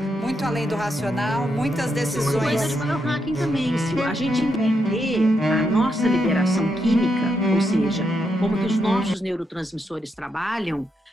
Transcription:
0.00 0.40 G3 medium
0.39 0.69 D3 medium
0.69 0.84 E3 medium
0.85 0.99 D3 medium
0.99 1.28 B2 medium
1.28 1.58 C#3 medium
1.57 1.72 D3 medium
1.73 1.87 E3 medium
1.87 2.16 D3 medium
2.15 2.44 C#3 medium
2.46 2.60 B2 medium
2.60 2.75 C#3 medium
2.75 3.04 D3 medium
3.04 3.12 B2 medium
3.35 3.50 C#3 medium
3.51 3.66 D3 medium
3.66 3.96 E3 medium
3.97 4.05 C#4 medium
4.25 4.54 B3 medium
4.56 4.84 A3 medium
4.84 4.92 G3 medium
5.13 5.41 A3 medium
5.41 5.70 D#3 medium
5.70 5.78 A3 medium
5.99 6.26 B3 medium
6.27 6.55 F#3 loud
6.55 6.84 G3 medium
6.84 6.98 A3 medium
6.98 7.41 B3 medium
7.40 7.68 G3 loud
7.69 7.83 A3 medium
7.84 7.97 G3 medium
7.96 8.24 E3 medium
8.25 8.53 F#3 medium
8.53 8.67 G3 medium
8.69 8.74 A3 medium
8.82 9.09 G3 medium
9.10 9.14 F#3 medium

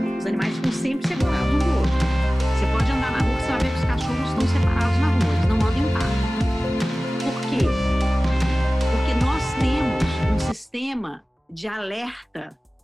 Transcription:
0.00 1.14 A3 medium
0.00 1.16 C4 medium
0.00 0.03 F4 medium
0.00 1.18 F4 medium
0.00 1.23 C5 loud
0.06 1.19 G4 medium
0.42 snare medium
0.64 snare medium
1.04 snare medium
1.17 2.77 C2 medium
1.17 4.38 G3 medium
1.17 3.15 C4 medium
1.17 3.16 D#4 medium
1.17 4.38 D#4 medium
1.17 1.41 C5 medium
1.17 kick loud
1.17 ride medium
1.21 10.52 C3 medium
1.21 3.18 G4 medium
1.21 1.86 D5 loud
1.26 3.19 C5 loud
1.43 1.53 D#5 medium
1.60 1.82 G5 loud
1.60 ride medium
1.83 2.42 C5 loud
1.83 2.00 C6 medium
1.83 snare medium
2.00 2.22 G5 medium
2.00 snare loud
2.00 ride medium
2.23 2.39 D#5 medium
2.40 4.03 A4 loud
2.40 2.62 C5 medium
2.40 ride medium
2.63 2.79 D#5 medium
2.80 3.01 G5 medium
2.80 kick loud
2.80 ride medium
3.03 3.13 C6 medium
3.16 4.34 C4 medium
3.16 4.36 D#4 medium
3.16 3.42 G5 medium
3.16 kick medium
3.16 ride medium
3.23 4.38 G4 medium
3.23 4.39 C5 medium
3.42 3.59 D#5 loud
3.60 4.37 D#2 medium
3.60 3.81 C5 loud
3.60 snare loud
3.60 ride medium
3.83 3.99 D#5 medium
3.83 kick loud
4.00 4.41 G4 medium
4.00 4.22 G5 medium
4.00 ride medium
4.23 4.39 C6 medium
4.36 5.97 F2 loud
4.36 6.34 A3 medium
4.36 6.36 C4 medium
4.36 4.61 A4 medium
4.40 7.57 A3 medium
4.40 7.58 F4 medium
4.40 5.97 F4 loud
4.40 6.38 F4 medium
4.40 ride medium
4.46 6.39 A4 medium
4.63 4.73 C5 medium
4.63 kick medium
4.80 5.02 F5 medium
4.80 ride medium
5.03 5.20 A5 loud
5.20 5.42 F5 medium
5.20 snare loud
5.20 ride medium
5.43 5.59 C5 medium
5.43 kick medium
5.61 5.82 A4 medium
5.61 kick loud
5.61 ride medium
5.83 5.99 C5 medium
6.01 6.21 C2 medium
6.01 6.21 F5 medium
6.01 ride medium
6.23 6.33 A5 medium
6.37 7.55 A3 medium
6.37 7.56 C4 medium
6.37 kick medium
6.37 ride medium
6.41 7.58 F4 medium
6.41 6.62 F5 loud
6.47 7.60 A4 loud
6.64 6.79 C5 loud
6.80 7.01 A4 loud
6.80 snare loud
6.80 ride medium
7.04 7.19 C5 medium
7.20 7.43 F5 medium
7.20 ride medium
7.43 7.60 A5 medium
7.43 ride soft
7.57 9.17 C2 medium
7.57 9.55 C4 medium
7.57 9.56 D#4 medium
7.57 kick loud
7.57 ride medium
7.61 10.52 G3 medium
7.61 10.52 D#4 medium
7.61 9.58 G4 medium
7.61 7.82 C5 medium
7.61 8.28 D5 loud
7.67 9.60 C5 loud
7.84 7.94 D#5 medium
8.01 8.23 G5 medium
8.01 ride medium
8.24 8.84 C5 loud
8.24 8.40 C6 medium
8.24 snare medium
8.40 8.63 G5 medium
8.40 snare loud
8.40 ride medium
8.64 8.79 D#5 medium
8.81 10.44 A4 loud
8.81 9.03 C5 medium
8.81 ride medium
9.04 9.19 D#5 medium
9.21 9.41 G5 medium
9.21 kick loud
9.21 ride medium
9.44 9.54 C6 medium
9.57 10.52 C4 medium
9.57 10.52 D#4 medium
9.57 kick medium
9.57 ride medium
9.61 10.52 G4 medium
9.61 9.82 G5 loud
9.66 10.52 C5 loud
9.84 9.99 D#5 loud
10.00 10.52 D#2 medium
10.00 10.21 C5 loud
10.00 snare loud
10.00 ride medium
10.23 10.39 D#5 medium
10.23 kick loud
10.40 10.52 G4 medium
10.40 10.52 G5 medium
10.40 ride medium

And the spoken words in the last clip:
os animais ficam sempre separados um do outro. Você pode andar na rua que você vai ver que os cachorros estão separados na rua, eles não andam em par. Por quê? Porque nós temos um sistema de alerta